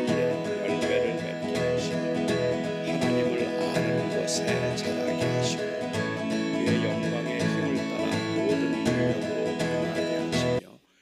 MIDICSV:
0, 0, Header, 1, 2, 480
1, 0, Start_track
1, 0, Key_signature, 4, "major"
1, 0, Tempo, 365631
1, 118, Time_signature, 4, 2, 24, 8
1, 13905, End_track
2, 0, Start_track
2, 0, Title_t, "Steel-string acoustic guitar"
2, 0, Program_c, 0, 25
2, 95, Note_on_c, 0, 40, 82
2, 101, Note_on_c, 0, 47, 87
2, 106, Note_on_c, 0, 52, 81
2, 113, Note_on_c, 0, 56, 87
2, 117, Note_on_c, 0, 59, 95
2, 118, Note_on_c, 0, 64, 90
2, 389, Note_off_c, 0, 64, 0
2, 400, Note_off_c, 0, 59, 0
2, 405, Note_on_c, 0, 64, 50
2, 414, Note_off_c, 0, 56, 0
2, 416, Note_off_c, 0, 40, 0
2, 416, Note_on_c, 0, 59, 45
2, 419, Note_off_c, 0, 47, 0
2, 421, Note_off_c, 0, 52, 0
2, 430, Note_on_c, 0, 56, 44
2, 441, Note_on_c, 0, 52, 43
2, 566, Note_off_c, 0, 52, 0
2, 579, Note_off_c, 0, 56, 0
2, 582, Note_on_c, 0, 52, 62
2, 587, Note_off_c, 0, 64, 0
2, 590, Note_off_c, 0, 59, 0
2, 595, Note_on_c, 0, 56, 71
2, 606, Note_on_c, 0, 59, 62
2, 619, Note_on_c, 0, 64, 69
2, 878, Note_off_c, 0, 64, 0
2, 894, Note_on_c, 0, 64, 68
2, 895, Note_off_c, 0, 59, 0
2, 899, Note_off_c, 0, 52, 0
2, 906, Note_off_c, 0, 56, 0
2, 911, Note_on_c, 0, 59, 55
2, 923, Note_on_c, 0, 56, 52
2, 932, Note_on_c, 0, 52, 51
2, 1060, Note_off_c, 0, 52, 0
2, 1064, Note_off_c, 0, 56, 0
2, 1064, Note_on_c, 0, 40, 86
2, 1068, Note_off_c, 0, 59, 0
2, 1072, Note_off_c, 0, 64, 0
2, 1073, Note_on_c, 0, 47, 95
2, 1075, Note_on_c, 0, 52, 86
2, 1080, Note_on_c, 0, 56, 97
2, 1084, Note_on_c, 0, 59, 93
2, 1089, Note_on_c, 0, 64, 96
2, 1355, Note_off_c, 0, 64, 0
2, 1371, Note_on_c, 0, 64, 56
2, 1373, Note_off_c, 0, 59, 0
2, 1381, Note_off_c, 0, 40, 0
2, 1383, Note_off_c, 0, 56, 0
2, 1385, Note_off_c, 0, 47, 0
2, 1386, Note_off_c, 0, 52, 0
2, 1389, Note_on_c, 0, 59, 53
2, 1399, Note_on_c, 0, 56, 47
2, 1410, Note_on_c, 0, 52, 44
2, 1526, Note_off_c, 0, 52, 0
2, 1542, Note_off_c, 0, 56, 0
2, 1542, Note_on_c, 0, 52, 63
2, 1551, Note_off_c, 0, 64, 0
2, 1554, Note_off_c, 0, 59, 0
2, 1558, Note_on_c, 0, 56, 70
2, 1570, Note_on_c, 0, 59, 68
2, 1580, Note_on_c, 0, 64, 75
2, 1846, Note_off_c, 0, 64, 0
2, 1857, Note_off_c, 0, 59, 0
2, 1860, Note_off_c, 0, 52, 0
2, 1862, Note_on_c, 0, 64, 52
2, 1868, Note_off_c, 0, 56, 0
2, 1872, Note_on_c, 0, 59, 56
2, 1887, Note_on_c, 0, 56, 48
2, 1897, Note_on_c, 0, 52, 49
2, 2022, Note_off_c, 0, 52, 0
2, 2027, Note_off_c, 0, 56, 0
2, 2031, Note_on_c, 0, 40, 92
2, 2032, Note_on_c, 0, 47, 86
2, 2034, Note_off_c, 0, 59, 0
2, 2036, Note_off_c, 0, 64, 0
2, 2038, Note_on_c, 0, 52, 99
2, 2043, Note_on_c, 0, 56, 97
2, 2050, Note_on_c, 0, 59, 104
2, 2055, Note_on_c, 0, 64, 105
2, 2315, Note_off_c, 0, 64, 0
2, 2330, Note_on_c, 0, 64, 53
2, 2331, Note_off_c, 0, 59, 0
2, 2341, Note_off_c, 0, 56, 0
2, 2345, Note_off_c, 0, 40, 0
2, 2345, Note_off_c, 0, 47, 0
2, 2347, Note_on_c, 0, 59, 50
2, 2348, Note_off_c, 0, 52, 0
2, 2357, Note_on_c, 0, 56, 45
2, 2369, Note_on_c, 0, 52, 46
2, 2485, Note_off_c, 0, 52, 0
2, 2500, Note_off_c, 0, 56, 0
2, 2501, Note_on_c, 0, 52, 67
2, 2511, Note_off_c, 0, 64, 0
2, 2512, Note_off_c, 0, 59, 0
2, 2516, Note_on_c, 0, 56, 69
2, 2528, Note_on_c, 0, 59, 69
2, 2538, Note_on_c, 0, 64, 70
2, 2800, Note_off_c, 0, 64, 0
2, 2815, Note_off_c, 0, 59, 0
2, 2815, Note_on_c, 0, 64, 62
2, 2820, Note_off_c, 0, 52, 0
2, 2828, Note_off_c, 0, 56, 0
2, 2831, Note_on_c, 0, 59, 54
2, 2842, Note_on_c, 0, 56, 54
2, 2851, Note_on_c, 0, 52, 47
2, 2982, Note_off_c, 0, 52, 0
2, 2987, Note_off_c, 0, 56, 0
2, 2990, Note_on_c, 0, 40, 89
2, 2992, Note_off_c, 0, 59, 0
2, 2994, Note_off_c, 0, 64, 0
2, 2995, Note_on_c, 0, 47, 94
2, 2998, Note_on_c, 0, 52, 96
2, 3003, Note_on_c, 0, 56, 103
2, 3008, Note_on_c, 0, 59, 95
2, 3012, Note_on_c, 0, 64, 99
2, 3280, Note_off_c, 0, 64, 0
2, 3294, Note_off_c, 0, 59, 0
2, 3295, Note_on_c, 0, 64, 55
2, 3305, Note_off_c, 0, 40, 0
2, 3307, Note_off_c, 0, 56, 0
2, 3308, Note_off_c, 0, 47, 0
2, 3309, Note_off_c, 0, 52, 0
2, 3310, Note_on_c, 0, 59, 56
2, 3323, Note_on_c, 0, 56, 46
2, 3332, Note_on_c, 0, 52, 51
2, 3444, Note_off_c, 0, 52, 0
2, 3455, Note_off_c, 0, 56, 0
2, 3460, Note_on_c, 0, 52, 63
2, 3466, Note_off_c, 0, 59, 0
2, 3471, Note_on_c, 0, 56, 67
2, 3474, Note_off_c, 0, 64, 0
2, 3482, Note_on_c, 0, 59, 63
2, 3493, Note_on_c, 0, 64, 67
2, 3756, Note_off_c, 0, 64, 0
2, 3772, Note_off_c, 0, 59, 0
2, 3772, Note_on_c, 0, 64, 63
2, 3777, Note_off_c, 0, 56, 0
2, 3780, Note_off_c, 0, 52, 0
2, 3788, Note_on_c, 0, 59, 50
2, 3793, Note_on_c, 0, 56, 51
2, 3805, Note_on_c, 0, 52, 50
2, 3947, Note_off_c, 0, 52, 0
2, 3953, Note_off_c, 0, 56, 0
2, 3953, Note_off_c, 0, 64, 0
2, 3955, Note_on_c, 0, 40, 88
2, 3959, Note_on_c, 0, 47, 92
2, 3961, Note_off_c, 0, 59, 0
2, 3962, Note_on_c, 0, 52, 86
2, 3969, Note_on_c, 0, 56, 89
2, 3974, Note_on_c, 0, 59, 98
2, 3976, Note_on_c, 0, 64, 110
2, 4238, Note_off_c, 0, 64, 0
2, 4254, Note_on_c, 0, 64, 54
2, 4255, Note_off_c, 0, 59, 0
2, 4261, Note_off_c, 0, 56, 0
2, 4269, Note_off_c, 0, 40, 0
2, 4270, Note_off_c, 0, 47, 0
2, 4270, Note_on_c, 0, 59, 56
2, 4272, Note_off_c, 0, 52, 0
2, 4277, Note_on_c, 0, 56, 44
2, 4294, Note_on_c, 0, 52, 43
2, 4418, Note_off_c, 0, 52, 0
2, 4434, Note_off_c, 0, 64, 0
2, 4434, Note_on_c, 0, 52, 67
2, 4435, Note_off_c, 0, 56, 0
2, 4443, Note_off_c, 0, 59, 0
2, 4450, Note_on_c, 0, 56, 67
2, 4460, Note_on_c, 0, 59, 76
2, 4470, Note_on_c, 0, 64, 75
2, 4718, Note_off_c, 0, 64, 0
2, 4734, Note_off_c, 0, 59, 0
2, 4734, Note_on_c, 0, 64, 70
2, 4744, Note_off_c, 0, 56, 0
2, 4748, Note_off_c, 0, 52, 0
2, 4750, Note_on_c, 0, 59, 58
2, 4760, Note_on_c, 0, 56, 51
2, 4771, Note_on_c, 0, 52, 54
2, 4910, Note_off_c, 0, 52, 0
2, 4912, Note_off_c, 0, 56, 0
2, 4912, Note_on_c, 0, 40, 91
2, 4915, Note_off_c, 0, 64, 0
2, 4919, Note_on_c, 0, 47, 79
2, 4923, Note_off_c, 0, 59, 0
2, 4926, Note_on_c, 0, 52, 95
2, 4928, Note_on_c, 0, 56, 100
2, 4937, Note_on_c, 0, 59, 96
2, 4939, Note_on_c, 0, 64, 102
2, 5201, Note_off_c, 0, 64, 0
2, 5215, Note_off_c, 0, 59, 0
2, 5217, Note_on_c, 0, 64, 55
2, 5228, Note_off_c, 0, 40, 0
2, 5228, Note_off_c, 0, 56, 0
2, 5231, Note_off_c, 0, 47, 0
2, 5231, Note_on_c, 0, 59, 59
2, 5235, Note_off_c, 0, 52, 0
2, 5243, Note_on_c, 0, 56, 50
2, 5253, Note_on_c, 0, 52, 45
2, 5367, Note_off_c, 0, 52, 0
2, 5383, Note_on_c, 0, 52, 68
2, 5385, Note_off_c, 0, 56, 0
2, 5392, Note_off_c, 0, 59, 0
2, 5396, Note_off_c, 0, 64, 0
2, 5401, Note_on_c, 0, 56, 79
2, 5407, Note_on_c, 0, 59, 76
2, 5423, Note_on_c, 0, 64, 76
2, 5682, Note_off_c, 0, 64, 0
2, 5695, Note_off_c, 0, 59, 0
2, 5697, Note_on_c, 0, 64, 51
2, 5703, Note_off_c, 0, 52, 0
2, 5707, Note_off_c, 0, 56, 0
2, 5711, Note_on_c, 0, 59, 52
2, 5723, Note_on_c, 0, 56, 50
2, 5733, Note_on_c, 0, 52, 45
2, 5866, Note_off_c, 0, 52, 0
2, 5868, Note_off_c, 0, 56, 0
2, 5871, Note_on_c, 0, 40, 86
2, 5873, Note_off_c, 0, 59, 0
2, 5877, Note_off_c, 0, 64, 0
2, 5878, Note_on_c, 0, 47, 94
2, 5882, Note_on_c, 0, 52, 88
2, 5884, Note_on_c, 0, 56, 93
2, 5889, Note_on_c, 0, 59, 95
2, 5900, Note_on_c, 0, 64, 102
2, 6161, Note_off_c, 0, 64, 0
2, 6172, Note_off_c, 0, 59, 0
2, 6176, Note_on_c, 0, 64, 54
2, 6187, Note_off_c, 0, 40, 0
2, 6188, Note_on_c, 0, 59, 56
2, 6189, Note_off_c, 0, 56, 0
2, 6191, Note_off_c, 0, 47, 0
2, 6193, Note_off_c, 0, 52, 0
2, 6204, Note_on_c, 0, 56, 44
2, 6210, Note_on_c, 0, 52, 43
2, 6332, Note_off_c, 0, 52, 0
2, 6343, Note_off_c, 0, 56, 0
2, 6348, Note_on_c, 0, 52, 70
2, 6354, Note_off_c, 0, 59, 0
2, 6357, Note_off_c, 0, 64, 0
2, 6359, Note_on_c, 0, 56, 73
2, 6370, Note_on_c, 0, 59, 71
2, 6385, Note_on_c, 0, 64, 80
2, 6642, Note_off_c, 0, 64, 0
2, 6652, Note_off_c, 0, 59, 0
2, 6658, Note_on_c, 0, 64, 70
2, 6666, Note_off_c, 0, 52, 0
2, 6667, Note_off_c, 0, 56, 0
2, 6668, Note_on_c, 0, 59, 55
2, 6682, Note_on_c, 0, 56, 47
2, 6694, Note_on_c, 0, 52, 50
2, 6825, Note_off_c, 0, 52, 0
2, 6831, Note_off_c, 0, 56, 0
2, 6832, Note_on_c, 0, 40, 81
2, 6835, Note_off_c, 0, 59, 0
2, 6836, Note_on_c, 0, 47, 90
2, 6838, Note_off_c, 0, 64, 0
2, 6841, Note_on_c, 0, 52, 91
2, 6847, Note_on_c, 0, 56, 98
2, 6851, Note_on_c, 0, 59, 94
2, 6855, Note_on_c, 0, 64, 96
2, 7121, Note_off_c, 0, 64, 0
2, 7135, Note_off_c, 0, 59, 0
2, 7137, Note_on_c, 0, 64, 58
2, 7145, Note_off_c, 0, 56, 0
2, 7148, Note_off_c, 0, 40, 0
2, 7150, Note_off_c, 0, 47, 0
2, 7150, Note_on_c, 0, 59, 47
2, 7153, Note_off_c, 0, 52, 0
2, 7161, Note_on_c, 0, 56, 46
2, 7170, Note_on_c, 0, 52, 45
2, 7293, Note_off_c, 0, 52, 0
2, 7308, Note_off_c, 0, 56, 0
2, 7308, Note_on_c, 0, 52, 58
2, 7317, Note_off_c, 0, 64, 0
2, 7318, Note_off_c, 0, 59, 0
2, 7323, Note_on_c, 0, 56, 66
2, 7334, Note_on_c, 0, 59, 72
2, 7343, Note_on_c, 0, 64, 75
2, 7610, Note_off_c, 0, 64, 0
2, 7619, Note_off_c, 0, 59, 0
2, 7626, Note_on_c, 0, 64, 61
2, 7627, Note_off_c, 0, 52, 0
2, 7634, Note_off_c, 0, 56, 0
2, 7635, Note_on_c, 0, 59, 50
2, 7650, Note_on_c, 0, 56, 50
2, 7660, Note_on_c, 0, 52, 48
2, 7784, Note_off_c, 0, 52, 0
2, 7789, Note_on_c, 0, 45, 93
2, 7799, Note_off_c, 0, 56, 0
2, 7799, Note_on_c, 0, 52, 88
2, 7802, Note_off_c, 0, 64, 0
2, 7804, Note_on_c, 0, 57, 94
2, 7806, Note_off_c, 0, 59, 0
2, 7813, Note_on_c, 0, 61, 94
2, 7816, Note_on_c, 0, 64, 97
2, 8081, Note_off_c, 0, 64, 0
2, 8097, Note_on_c, 0, 64, 54
2, 8103, Note_off_c, 0, 61, 0
2, 8107, Note_off_c, 0, 45, 0
2, 8112, Note_off_c, 0, 52, 0
2, 8115, Note_off_c, 0, 57, 0
2, 8119, Note_on_c, 0, 61, 46
2, 8131, Note_on_c, 0, 57, 44
2, 8264, Note_off_c, 0, 57, 0
2, 8269, Note_on_c, 0, 52, 69
2, 8277, Note_off_c, 0, 61, 0
2, 8277, Note_off_c, 0, 64, 0
2, 8280, Note_on_c, 0, 57, 71
2, 8293, Note_on_c, 0, 61, 75
2, 8300, Note_on_c, 0, 64, 79
2, 8559, Note_off_c, 0, 64, 0
2, 8575, Note_on_c, 0, 64, 59
2, 8580, Note_off_c, 0, 61, 0
2, 8587, Note_off_c, 0, 52, 0
2, 8593, Note_off_c, 0, 57, 0
2, 8596, Note_on_c, 0, 61, 57
2, 8609, Note_on_c, 0, 57, 45
2, 8744, Note_off_c, 0, 57, 0
2, 8748, Note_on_c, 0, 45, 84
2, 8750, Note_off_c, 0, 61, 0
2, 8756, Note_off_c, 0, 64, 0
2, 8758, Note_on_c, 0, 52, 91
2, 8760, Note_on_c, 0, 57, 91
2, 8766, Note_on_c, 0, 61, 94
2, 8773, Note_on_c, 0, 64, 97
2, 9044, Note_off_c, 0, 64, 0
2, 9060, Note_on_c, 0, 64, 57
2, 9066, Note_off_c, 0, 45, 0
2, 9066, Note_off_c, 0, 61, 0
2, 9071, Note_off_c, 0, 52, 0
2, 9072, Note_off_c, 0, 57, 0
2, 9081, Note_on_c, 0, 61, 46
2, 9095, Note_on_c, 0, 57, 42
2, 9222, Note_off_c, 0, 57, 0
2, 9225, Note_on_c, 0, 52, 68
2, 9234, Note_off_c, 0, 61, 0
2, 9237, Note_on_c, 0, 57, 63
2, 9239, Note_off_c, 0, 64, 0
2, 9249, Note_on_c, 0, 61, 68
2, 9262, Note_on_c, 0, 64, 77
2, 9511, Note_off_c, 0, 64, 0
2, 9526, Note_on_c, 0, 64, 53
2, 9533, Note_off_c, 0, 61, 0
2, 9545, Note_off_c, 0, 52, 0
2, 9548, Note_on_c, 0, 61, 49
2, 9551, Note_off_c, 0, 57, 0
2, 9564, Note_on_c, 0, 57, 53
2, 9706, Note_off_c, 0, 57, 0
2, 9706, Note_on_c, 0, 45, 89
2, 9712, Note_off_c, 0, 61, 0
2, 9712, Note_off_c, 0, 64, 0
2, 9717, Note_on_c, 0, 52, 98
2, 9721, Note_on_c, 0, 57, 88
2, 9728, Note_on_c, 0, 61, 96
2, 9730, Note_on_c, 0, 64, 86
2, 9994, Note_off_c, 0, 64, 0
2, 10009, Note_on_c, 0, 64, 56
2, 10016, Note_off_c, 0, 61, 0
2, 10025, Note_off_c, 0, 45, 0
2, 10030, Note_off_c, 0, 52, 0
2, 10032, Note_on_c, 0, 61, 46
2, 10033, Note_off_c, 0, 57, 0
2, 10048, Note_on_c, 0, 57, 43
2, 10177, Note_off_c, 0, 57, 0
2, 10177, Note_on_c, 0, 52, 61
2, 10188, Note_off_c, 0, 61, 0
2, 10193, Note_off_c, 0, 64, 0
2, 10193, Note_on_c, 0, 57, 73
2, 10204, Note_on_c, 0, 61, 76
2, 10214, Note_on_c, 0, 64, 73
2, 10471, Note_off_c, 0, 64, 0
2, 10487, Note_on_c, 0, 64, 64
2, 10494, Note_off_c, 0, 61, 0
2, 10500, Note_off_c, 0, 52, 0
2, 10508, Note_off_c, 0, 57, 0
2, 10509, Note_on_c, 0, 61, 57
2, 10524, Note_on_c, 0, 57, 50
2, 10652, Note_off_c, 0, 57, 0
2, 10654, Note_on_c, 0, 45, 97
2, 10660, Note_off_c, 0, 61, 0
2, 10665, Note_on_c, 0, 52, 86
2, 10666, Note_off_c, 0, 64, 0
2, 10668, Note_on_c, 0, 57, 91
2, 10676, Note_on_c, 0, 61, 93
2, 10682, Note_on_c, 0, 64, 104
2, 10957, Note_off_c, 0, 64, 0
2, 10973, Note_on_c, 0, 64, 60
2, 10978, Note_off_c, 0, 45, 0
2, 10978, Note_off_c, 0, 61, 0
2, 10983, Note_off_c, 0, 52, 0
2, 10985, Note_off_c, 0, 57, 0
2, 10994, Note_on_c, 0, 61, 53
2, 11011, Note_on_c, 0, 57, 49
2, 11143, Note_off_c, 0, 57, 0
2, 11144, Note_on_c, 0, 52, 63
2, 11154, Note_off_c, 0, 61, 0
2, 11154, Note_off_c, 0, 64, 0
2, 11159, Note_on_c, 0, 57, 74
2, 11170, Note_on_c, 0, 61, 73
2, 11181, Note_on_c, 0, 64, 81
2, 11440, Note_off_c, 0, 64, 0
2, 11455, Note_off_c, 0, 61, 0
2, 11456, Note_on_c, 0, 64, 57
2, 11463, Note_off_c, 0, 52, 0
2, 11470, Note_off_c, 0, 57, 0
2, 11470, Note_on_c, 0, 61, 53
2, 11489, Note_on_c, 0, 57, 47
2, 11624, Note_on_c, 0, 40, 92
2, 11628, Note_on_c, 0, 47, 100
2, 11632, Note_off_c, 0, 64, 0
2, 11635, Note_on_c, 0, 52, 85
2, 11638, Note_off_c, 0, 57, 0
2, 11640, Note_off_c, 0, 61, 0
2, 11643, Note_on_c, 0, 56, 103
2, 11645, Note_on_c, 0, 59, 105
2, 11648, Note_on_c, 0, 64, 98
2, 11915, Note_off_c, 0, 64, 0
2, 11930, Note_on_c, 0, 64, 52
2, 11932, Note_off_c, 0, 59, 0
2, 11941, Note_off_c, 0, 56, 0
2, 11942, Note_off_c, 0, 40, 0
2, 11944, Note_off_c, 0, 47, 0
2, 11948, Note_off_c, 0, 52, 0
2, 11948, Note_on_c, 0, 59, 47
2, 11956, Note_on_c, 0, 56, 48
2, 11972, Note_on_c, 0, 52, 45
2, 12081, Note_off_c, 0, 52, 0
2, 12092, Note_off_c, 0, 56, 0
2, 12096, Note_on_c, 0, 52, 73
2, 12108, Note_off_c, 0, 59, 0
2, 12108, Note_on_c, 0, 56, 71
2, 12112, Note_off_c, 0, 64, 0
2, 12124, Note_on_c, 0, 59, 74
2, 12136, Note_on_c, 0, 64, 77
2, 12397, Note_off_c, 0, 64, 0
2, 12411, Note_off_c, 0, 59, 0
2, 12413, Note_on_c, 0, 64, 66
2, 12418, Note_off_c, 0, 52, 0
2, 12424, Note_off_c, 0, 56, 0
2, 12427, Note_on_c, 0, 59, 56
2, 12442, Note_on_c, 0, 56, 56
2, 12448, Note_on_c, 0, 52, 51
2, 12584, Note_off_c, 0, 52, 0
2, 12592, Note_off_c, 0, 56, 0
2, 12592, Note_off_c, 0, 64, 0
2, 12593, Note_on_c, 0, 40, 89
2, 12596, Note_on_c, 0, 47, 93
2, 12597, Note_off_c, 0, 59, 0
2, 12600, Note_on_c, 0, 52, 88
2, 12607, Note_on_c, 0, 56, 95
2, 12612, Note_on_c, 0, 59, 106
2, 12612, Note_on_c, 0, 64, 99
2, 12875, Note_off_c, 0, 64, 0
2, 12885, Note_off_c, 0, 59, 0
2, 12891, Note_on_c, 0, 64, 59
2, 12897, Note_off_c, 0, 56, 0
2, 12901, Note_on_c, 0, 59, 45
2, 12905, Note_off_c, 0, 40, 0
2, 12907, Note_off_c, 0, 47, 0
2, 12909, Note_off_c, 0, 52, 0
2, 12913, Note_on_c, 0, 56, 44
2, 12925, Note_on_c, 0, 52, 53
2, 13044, Note_off_c, 0, 52, 0
2, 13060, Note_on_c, 0, 52, 69
2, 13061, Note_off_c, 0, 56, 0
2, 13071, Note_off_c, 0, 59, 0
2, 13071, Note_off_c, 0, 64, 0
2, 13076, Note_on_c, 0, 56, 73
2, 13087, Note_on_c, 0, 59, 75
2, 13098, Note_on_c, 0, 64, 84
2, 13359, Note_off_c, 0, 64, 0
2, 13375, Note_on_c, 0, 64, 59
2, 13376, Note_off_c, 0, 59, 0
2, 13378, Note_off_c, 0, 52, 0
2, 13383, Note_off_c, 0, 56, 0
2, 13392, Note_on_c, 0, 59, 57
2, 13399, Note_on_c, 0, 56, 49
2, 13413, Note_on_c, 0, 52, 47
2, 13548, Note_off_c, 0, 52, 0
2, 13551, Note_on_c, 0, 40, 92
2, 13552, Note_off_c, 0, 56, 0
2, 13552, Note_off_c, 0, 64, 0
2, 13554, Note_on_c, 0, 47, 99
2, 13555, Note_off_c, 0, 59, 0
2, 13564, Note_on_c, 0, 52, 104
2, 13568, Note_on_c, 0, 56, 90
2, 13571, Note_on_c, 0, 59, 93
2, 13577, Note_on_c, 0, 64, 107
2, 13834, Note_off_c, 0, 64, 0
2, 13847, Note_off_c, 0, 59, 0
2, 13850, Note_on_c, 0, 64, 52
2, 13861, Note_off_c, 0, 56, 0
2, 13863, Note_off_c, 0, 40, 0
2, 13863, Note_on_c, 0, 59, 48
2, 13864, Note_off_c, 0, 47, 0
2, 13866, Note_off_c, 0, 52, 0
2, 13905, Note_off_c, 0, 59, 0
2, 13905, Note_off_c, 0, 64, 0
2, 13905, End_track
0, 0, End_of_file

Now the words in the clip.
일에 열매를 맺게 하시며 하나님을 아는 것에 자라게 하시고 그의 영광의 힘을 따라 모든 능력으로 능하게 하시며